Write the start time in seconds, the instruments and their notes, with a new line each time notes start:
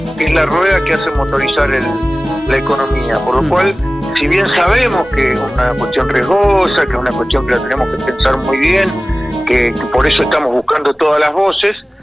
0.05 accordion G#3 B3, violin E4, snare
0.16 accordion E3 G#3 D4, snare
0.27 tuba C#3, violin D#4, clarinet F#4, kick
0.49 accordion E3 G#3 C#4, clarinet G#4, snare
0.71 tuba C#3, clarinet A4, kick
0.93 accordion E3 G#3 C#4, clarinet A4, snare
1.15 tuba C#3, violin E4, kick
1.37 accordion E3 G#3 C#4, clarinet G#4, snare
1.59 tuba G#2, clarinet F#4, kick
1.81 accordion E3 G#3 C#4, clarinet E4, snare
1.92 snare
2.02 tuba C#3, kick
2.24 accordion E3 G#3 C#4, clarinet D#4, snare
2.47 tuba C#3, clarinet G#4, kick
2.69 accordion E3 G#3 C#4, snare
2.91 tuba C#3, kick
3.02 snare
3.13 accordion E3 G#3 B3, snare
3.35 tuba G#2, kick
3.57 accordion E3 G#3 C#4, snare
3.68 snare
3.79 tuba C#3, violin C#4, clarinet E4, kick
4.01 accordion E3 G#3 C#4, clarinet E4, snare
4.23 tuba C#3, clarinet F#4, kick
4.45 accordion E3 G#3 C#4, clarinet G#4, snare
4.67 tuba C#3, clarinet B4, kick
4.90 accordion E3 G#3 E4, clarinet A4, snare
5.04 clarinet B4
5.12 tuba G#2, clarinet A4, kick
5.34 accordion E3 G#3 B3, snare
5.46 clarinet C#5, snare
5.56 tuba C#3, clarinet B4, kick
5.77 accordion E3 G#3 C#4, snare
5.99 tuba C#3, clarinet A4, kick
6.21 accordion E3 G#3 C#4, clarinet G#4, snare
6.44 tuba C#3, clarinet E4, kick
6.65 tuba B1, accordion E3 G#3 C#4, clarinet G#4, snare
6.87 tuba C#2, clarinet F#4, kick, snare
7.09 tuba D#2, accordion E3 G#3 C#4, clarinet E4, snare
7.32 tuba D#2, violin D#4, clarinet F#4, kick
7.54 accordion F#3 A3 D#4, clarinet G#4, snare
7.76 tuba D#2, clarinet A4, kick
7.98 accordion F#3 A3 D#4, clarinet A4, snare
8.20 tuba D#2, kick
8.32 snare
8.43 accordion F#3 A3 D#4, clarinet G#4, snare
8.65 tuba A2, clarinet F#4, kick
8.87 accordion F#3 A3 D#4, clarinet E4, snare
8.98 snare
9.09 tuba D#2, kick
9.31 accordion F#3 A3 D#4, clarinet D#4, snare
9.53 tuba D#2, clarinet G#4, kick, snare
9.75 accordion F#3 A3 D#4, snare
9.97 tuba D#2, violin D#4, kick
10.09 snare
10.19 accordion F#3 A3 D#4, violin C#4, snare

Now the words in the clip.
que es la rueda que hace motorizar el, la economía. Por lo mm. cual, si bien sabemos que es una cuestión riesgosa, que es una cuestión que la tenemos que pensar muy bien, que, que por eso estamos buscando todas las voces,